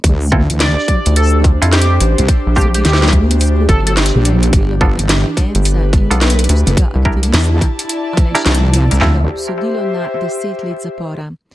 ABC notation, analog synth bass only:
X:1
M:4/4
L:1/16
Q:"Swing 16ths" 1/4=107
K:Dm
V:1 name="Analog synth bass" clef=bass
z6 z D,,4 F,,3 A,,, z | z B,,,3 z2 D,,4 G,,,3 z3 | z6 z G,,,4 =B,,,3 D,, z | z C,,3 z12 |
z16 |]